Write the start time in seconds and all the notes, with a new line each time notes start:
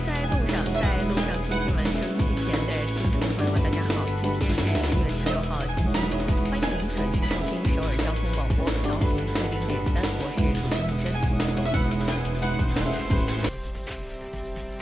Already playing: E1 G#3 D#4 E4 F#4 G#4 B4 F#5 D#6
0.06 snare
0.15 closed hi-hat, ride
0.23 G#5
0.32 kick, closed hi-hat, ride, tambourine
0.39 G#3 D#4 E4 F#4 C#5
0.49 snare, closed hi-hat, ride
0.58 snare
0.65 E1 G#3 D#4 E4 F#4 C#5, open hi-hat, ride, tambourine
0.75 E5, snare
0.81 E1 G#3 D#4 E4 F#4 F#5, kick, closed hi-hat, ride
0.85 B4
0.91 closed hi-hat, ride
1.00 closed hi-hat, ride, tambourine
1.09 snare, closed hi-hat
1.17 G#5, snare, closed hi-hat, ride
1.26 snare
1.34 E1, closed hi-hat, ride, tambourine
1.43 snare
1.50 G#3 D#4 E4 F#4 B4 F#5, closed hi-hat, ride
1.60 F#5
1.68 E1, kick, closed hi-hat, ride, tambourine
1.77 snare
1.85 snare, closed hi-hat, open hi-hat
1.93 A3 C#4 E4 G#4 E5, snare
2.02 B4 G#5 C#6, open hi-hat, ride, tambourine
2.10 ride
2.17 A1 A3 C#4 E4 G#4, kick, closed hi-hat, ride
2.22 B4
2.28 closed hi-hat
2.36 snare, closed hi-hat, ride, tambourine
2.45 snare, closed hi-hat
2.53 snare, closed hi-hat, ride
2.62 snare
2.70 snare, closed hi-hat, open hi-hat, tambourine
2.79 snare
2.88 closed hi-hat, ride
2.96 snare, open hi-hat
3.04 kick, snare, closed hi-hat, tambourine
3.12 A3 C#4 E4 G#4 C#5, ride
3.21 snare, closed hi-hat, open hi-hat
3.30 snare
3.38 G1 A3 D4 F#4 G4 A4 D5 F#5 B5, open hi-hat, ride, tambourine
3.47 snare
3.54 G1 A3 D4 F#4 G4, kick, closed hi-hat, ride
3.58 B4
3.64 closed hi-hat, ride, tambourine
3.73 snare, closed hi-hat, ride, tambourine
3.81 snare, closed hi-hat
3.90 snare, closed hi-hat, ride
3.98 snare, closed hi-hat
4.07 G1, closed hi-hat, ride, tambourine
4.23 A3 D4 F#4 G4 B4, closed hi-hat, ride
4.41 G1, kick, snare, closed hi-hat, ride, tambourine
4.49 snare, closed hi-hat, ride
4.58 G2, snare, closed hi-hat, ride
4.66 A3 D4 F#4 G4 E5, snare, ride
4.75 D2, snare, open hi-hat, ride, tambourine
4.83 snare, ride
4.90 E1 G#3 D#4 E4 F#4 G#4 F#5 D#6, kick, closed hi-hat, ride
4.94 B4
5.01 closed hi-hat
5.09 snare, closed hi-hat, ride, tambourine
5.18 snare, closed hi-hat
5.26 E5, snare, closed hi-hat, ride
5.35 snare
5.43 closed hi-hat, ride, tambourine
5.52 snare
5.60 closed hi-hat, ride
5.69 G#5
5.77 kick, closed hi-hat, ride, tambourine
5.85 G#3 D#4 E4 F#4 C#5
5.94 B5, snare, closed hi-hat, ride
6.03 snare
6.10 E1 G#3 D#4 E4 F#4 C#5, open hi-hat, ride, tambourine
6.20 snare
6.26 E1 G#3 D#4 E4 F#4, kick, closed hi-hat, ride
6.31 B4
6.37 closed hi-hat, ride
6.45 closed hi-hat, ride, tambourine
6.54 snare, closed hi-hat
6.62 G#5, snare, closed hi-hat, ride
6.71 G#5, snare
6.80 E1, closed hi-hat, ride, tambourine
6.88 snare
6.95 G#3 D#4 E4 F#4 B4, closed hi-hat, ride
7.14 E1, kick, closed hi-hat, ride, tambourine
7.22 B5, snare
7.30 snare, closed hi-hat, open hi-hat
7.38 A3 C#4 E4 G#4 E5, snare
7.48 B4 G#5 C#6, open hi-hat, ride, tambourine
7.56 ride
7.63 A1 A3 C#4 E4 G#4, kick, closed hi-hat, ride
7.67 B4
7.74 closed hi-hat
7.82 snare, closed hi-hat, ride, tambourine
7.91 snare, closed hi-hat
7.99 snare, closed hi-hat, ride
8.07 snare
8.16 closed hi-hat, ride, tambourine
8.25 snare
8.33 closed hi-hat, ride
8.50 kick, closed hi-hat, ride, tambourine
8.58 A3 C#4 E4 G#4 C#5
8.66 snare, closed hi-hat, ride
8.76 snare
8.83 G1 A3 D4 F#4 G4 A4 D5 F#5 B5, open hi-hat, ride, tambourine
8.93 snare
8.99 G1 A3 D4 F#4 G4, kick, closed hi-hat, ride
9.03 B4
9.10 closed hi-hat, ride
9.18 closed hi-hat, ride, tambourine
9.27 snare, closed hi-hat
9.35 snare, closed hi-hat, ride
9.44 snare
9.52 G1, closed hi-hat, ride, tambourine
9.60 snare
9.68 A3 D4 F#4 G4 B4, closed hi-hat, ride
9.86 G1, kick, closed hi-hat, ride, tambourine
9.96 snare
10.03 snare, closed hi-hat, open hi-hat
10.12 snare, tambourine
10.20 snare, open hi-hat, ride, tambourine
10.30 ride
10.35 E1 G#3 D#4 E4 F#4 G#4 F#5 D#6, kick, closed hi-hat, ride
10.40 B4
10.46 closed hi-hat
10.54 snare, closed hi-hat, ride, tambourine
10.63 snare, closed hi-hat
10.71 E5, snare, closed hi-hat, ride
10.80 snare
10.89 closed hi-hat, ride, tambourine
10.98 snare
11.06 closed hi-hat, ride
11.14 G#5
11.23 kick, closed hi-hat, ride, tambourine
11.30 G#3 D#4 E4 F#4 C#5
11.40 snare, closed hi-hat, ride
11.48 snare
11.56 E1 G#3 D#4 E4 F#4 C#5, open hi-hat, ride, tambourine
11.65 E5, snare
11.72 E1 G#3 D#4 E4 F#4 F#5, kick, closed hi-hat, ride
11.76 B4
11.82 closed hi-hat, ride
11.91 closed hi-hat, ride, tambourine
11.99 snare, closed hi-hat
12.08 G#5, snare, closed hi-hat, ride
12.17 snare
12.25 E1, closed hi-hat, ride, tambourine
12.33 snare
12.41 G#3 D#4 E4 F#4 B4 F#5, closed hi-hat, ride
12.50 F#5
12.59 E1, kick, closed hi-hat, ride, tambourine
12.68 snare
12.76 snare, closed hi-hat, open hi-hat
12.84 A3 C#4 E4 G#4 E5, snare
12.93 B4 G#5 C#6, open hi-hat, ride, tambourine
13.02 ride
13.08 A1 A3 C#4 E4 G#4, kick, closed hi-hat, ride
13.13 B4
13.19 closed hi-hat
13.27 snare, closed hi-hat, ride, tambourine
13.36 snare, closed hi-hat
13.43 snare, closed hi-hat, ride